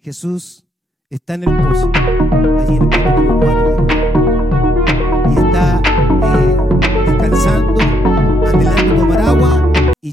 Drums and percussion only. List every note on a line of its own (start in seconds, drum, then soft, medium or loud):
1.59 mid tom medium
1.95 clap loud
1.95 mid tom medium
2.32 mid tom medium
2.68 mid tom medium
2.93 clap loud
3.05 mid tom medium
3.42 mid tom medium
3.78 mid tom medium
3.90 clap loud
4.15 mid tom medium
4.51 mid tom medium
4.88 clap loud
4.88 mid tom medium
5.25 mid tom medium
5.61 mid tom medium
5.85 clap loud
5.98 mid tom medium
6.34 mid tom medium
6.71 mid tom medium
6.83 clap loud
7.07 mid tom medium
7.44 mid tom medium
7.81 clap loud
7.81 mid tom medium
8.17 mid tom medium
8.54 mid tom medium
8.78 clap loud
8.90 mid tom medium
9.39 mid tom medium
9.76 clap loud
9.76 mid tom medium